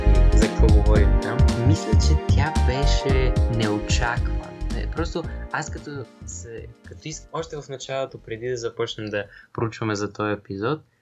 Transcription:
Already playing: analog synth pad F3 D#4 G#4, grand piano C4 D#4 F4 G#4 D#5
0.06 analog synth bass G#1
0.15 analog synth bass F1, closed hi-hat
0.32 analog synth bass G#1, closed hi-hat
0.42 snare, clap, closed hi-hat, tambourine
0.59 analog synth bass A#1
0.69 analog synth bass A1, kick, closed hi-hat, tambourine
0.85 analog synth bass G#1, closed hi-hat
0.95 analog synth bass G1, analog synth pad G3 F4 A#4, grand piano A#3 D4 F4 G4 D5, kick, closed hi-hat, tambourine
1.22 closed hi-hat, tambourine
1.39 analog synth bass D2, kick, closed hi-hat
1.49 analog synth bass G2, snare, clap, closed hi-hat, tambourine
1.66 analog synth bass G2
1.76 open hi-hat, tambourine
1.93 analog synth bass F2, kick, closed hi-hat
2.02 analog synth bass D2, closed hi-hat, tambourine
2.29 analog synth bass G2, kick, closed hi-hat
2.46 grand piano G5 A#5, closed hi-hat
2.55 analog synth bass D2, grand piano G5, snare, clap, closed hi-hat, tambourine
2.74 grand piano D5 F5
2.82 analog synth bass F#1, grand piano A#4 D5, closed hi-hat, tambourine
3.00 grand piano G4 A#4, closed hi-hat
3.09 analog synth bass F1, analog synth pad F3 D#4 G#4, grand piano C4 D#4 F4 G#4 D#5, kick, closed hi-hat, tambourine
3.36 kick, closed hi-hat, tambourine
3.53 analog synth bass F1, closed hi-hat
3.63 snare, clap, closed hi-hat, tambourine
3.80 analog synth bass F1
3.90 analog synth bass F1, kick, open hi-hat, tambourine
4.07 closed hi-hat
4.17 analog synth bass G#1, kick, closed hi-hat, tambourine
4.43 closed hi-hat
4.61 analog synth bass F1, closed hi-hat
4.70 analog synth bass G#1, snare, clap, closed hi-hat, tambourine
4.97 analog synth bass F1, kick, closed hi-hat, tambourine
5.14 closed hi-hat
5.23 analog synth bass A#1, analog synth pad G#3 A#3 D4, grand piano A#3 D4 F4 G#4 C5, kick, closed hi-hat, tambourine
5.32 grand piano D5
5.51 closed hi-hat, tambourine
5.68 analog synth bass F2, kick, closed hi-hat
5.78 analog synth bass A#2, snare, clap, closed hi-hat, tambourine
5.95 analog synth bass A#2
6.05 open hi-hat, tambourine
6.21 analog synth bass G#2, kick, closed hi-hat
6.31 analog synth bass F2, closed hi-hat, tambourine
6.58 analog synth bass A#2, kick, closed hi-hat
6.75 closed hi-hat
6.84 analog synth bass F2, snare, clap, closed hi-hat, tambourine
7.11 analog synth bass F#1, grand piano A#3 D4 F4 G#4 D5, closed hi-hat, tambourine
7.29 closed hi-hat
7.37 analog synth bass F1, analog synth pad F3 D#4 G#4, grand piano C4 D#4 F4 G#4 D#5, kick, snare, closed hi-hat
7.55 snare
7.65 snare, closed hi-hat
7.82 analog synth bass F1, snare, closed hi-hat
7.92 snare, closed hi-hat
8.09 analog synth bass F1, snare
8.19 analog synth bass F1, snare, open hi-hat
8.36 snare, closed hi-hat
8.45 analog synth bass G#1, kick, snare, closed hi-hat
8.63 snare
8.72 snare, closed hi-hat
8.89 analog synth bass F1, snare, closed hi-hat
8.99 analog synth bass G#1, snare, closed hi-hat
9.16 snare
9.26 analog synth bass F1, snare, closed hi-hat
9.43 snare, closed hi-hat

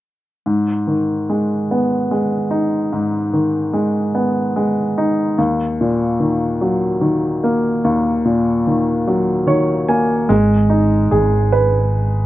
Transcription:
0.46 grand piano G#2
0.87 grand piano D#3
1.29 grand piano G#3
1.71 grand piano B3
2.11 grand piano G#3
2.51 grand piano D#4
2.93 grand piano G#2
3.33 grand piano D#3
3.73 grand piano G#3
4.15 grand piano B3
4.56 grand piano G#3
4.98 grand piano D#4
5.38 grand piano D#2
5.81 grand piano A#2
6.20 grand piano D#3
6.61 grand piano F#3
7.01 grand piano D#3
7.44 grand piano A#3
7.84 grand piano D#2
8.25 grand piano A#2
8.67 grand piano D#3
9.07 grand piano F#3
9.47 grand piano D#3 C#5
9.88 grand piano A#3 G#5
10.29 fretless electric bass G#1, grand piano G#3
10.70 grand piano D#4
11.11 fretless electric bass G#1, grand piano G#4
11.52 grand piano B4

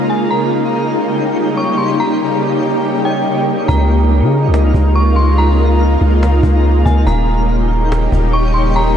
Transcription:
Already playing: synth texture C#3 D#4 A#4 F5, ambient pad C#3 G#3 A#3 D#4 F4
0.10 synth bell G#5
0.31 ambient pad G3 G4, synth texture C#5 G5, synth bell A#5
1.57 synth bell C#6
1.78 synth bell C6
2.00 synth bell A#5
3.05 synth bell G5
3.68 808-style bass C#2, ambient pad G#3 F4, synth texture A#4 F5, synth bell A#5, cajon bass
3.90 cajon slap
4.11 cajon slap
4.22 808-style bass C#3
4.32 cajon slap
4.48 808-style bass C#2
4.54 cajon slap
4.74 808-style bass C#2, cajon bass
4.96 synth bell C#6, cajon slap
5.16 synth bell C6
5.22 cajon slap
5.27 cajon slap
5.33 cajon slap
5.38 synth bell A#5, cajon slap
5.59 cajon slap
5.80 cajon slap
6.01 808-style bass C#2, cajon slap
6.23 cajon slap
6.43 808-style bass C#2, cajon bass
6.65 cajon slap
6.86 808-style bass C#2, synth bell G#5, cajon bass
7.02 cajon slap
7.07 808-style bass D#1, ambient pad C#3 G3 A#3 D#4 G4, synth texture D#4 C#5 G5, synth bell A#5, cajon bass
7.28 cajon slap
7.49 cajon slap
7.70 cajon slap
7.92 cajon slap
8.12 808-style bass D#1, cajon bass
8.33 synth bell C#6, cajon slap
8.54 synth bell C6
8.71 cajon slap
8.76 synth bell A#5, cajon slap

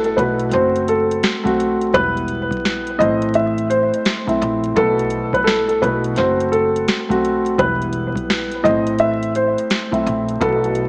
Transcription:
Already playing: grand piano B2 A3 E4 F#4 B4
0.04 upright piano A4, closed hi-hat
0.17 upright bass B1, grand piano B2 A3 E4 F#4 B4, upright piano B4, kick, closed hi-hat
0.40 closed hi-hat
0.51 upright bass F#1, grand piano A3 C4 F#4, upright piano C5, closed hi-hat
0.76 closed hi-hat
0.88 upright piano A4, closed hi-hat
1.11 closed hi-hat
1.23 snare, closed hi-hat
1.44 grand piano A3 C4 F#4, kick, closed hi-hat
1.60 closed hi-hat
1.81 closed hi-hat
1.93 upright bass E1, grand piano G3 B3 E4, upright piano B4, kick, closed hi-hat
2.17 closed hi-hat
2.28 closed hi-hat
2.51 kick, closed hi-hat
2.65 snare, closed hi-hat
2.87 closed hi-hat
2.98 upright bass A1, grand piano A2 A3 C4 E4 C5, upright piano D#5, kick, closed hi-hat
3.22 closed hi-hat
3.34 upright piano E5, closed hi-hat
3.58 closed hi-hat
3.70 upright piano C5, closed hi-hat
3.94 closed hi-hat
4.05 snare, closed hi-hat
4.26 grand piano A2 A3 C4 E4 E5, kick, closed hi-hat
4.42 upright bass A#1, closed hi-hat
4.64 closed hi-hat
4.75 upright bass B1, grand piano B2 A3 E4 F#4 B4, upright piano A4, kick, closed hi-hat
4.99 closed hi-hat
5.10 closed hi-hat
5.33 upright piano B4, kick, closed hi-hat
5.44 upright piano A4, snare
5.49 closed hi-hat
5.68 upright piano A4, closed hi-hat
5.82 upright bass B1, grand piano B2 A3 E4 F#4 B4, upright piano B4, kick, closed hi-hat
6.04 closed hi-hat
6.16 upright bass F#1, grand piano A3 C4 F#4, upright piano C5, snare, closed hi-hat
6.40 closed hi-hat
6.52 upright piano A4, closed hi-hat
6.76 closed hi-hat
6.88 snare, closed hi-hat
7.09 grand piano A3 C4 F#4, kick, closed hi-hat
7.25 closed hi-hat
7.46 closed hi-hat
7.58 upright bass E1, grand piano G3 B3 E4, upright piano B4, kick, closed hi-hat
7.82 closed hi-hat
7.93 closed hi-hat
8.16 kick, closed hi-hat
8.30 snare, closed hi-hat
8.52 closed hi-hat
8.63 upright bass A1, grand piano A2 A3 C4 E4 C5, upright piano D#5, kick, closed hi-hat
8.87 closed hi-hat
8.99 upright piano E5, closed hi-hat
9.23 closed hi-hat
9.35 upright piano C5, closed hi-hat
9.58 closed hi-hat
9.70 snare, closed hi-hat
9.91 grand piano A2 A3 C4 E4 E5, kick, closed hi-hat
10.06 upright bass A#1, closed hi-hat
10.29 closed hi-hat
10.40 upright bass B1, grand piano B2 A3 E4 F#4 B4, upright piano A4, kick, closed hi-hat
10.64 closed hi-hat
10.75 closed hi-hat

